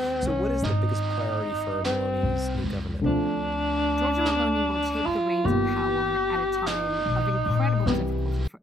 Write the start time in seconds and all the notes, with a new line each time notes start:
Already playing: D#2 D#3 G#3 C4 D#4 F4 C5
0.23 C2
0.27 C#4
0.62 G#1 D#4, brush sweep, snare
1.84 C4, brush sweep, snare, hi-hat pedal
2.23 C2
2.64 C#2
3.01 D2 D3 F3 A3 C4, brush sweep
3.05 D4 F4
4.25 brush sweep, snare, hi-hat pedal
5.06 F4, muted upright bass stroke
5.44 G1 D#3 G3 A#3 B3 G4, brush sweep
5.49 F4
6.66 D#4, brush sweep, snare, hi-hat pedal
7.06 B1
7.46 A#1
7.86 C2 C3 E3 G3 B3 G4 B4, brush sweep, snare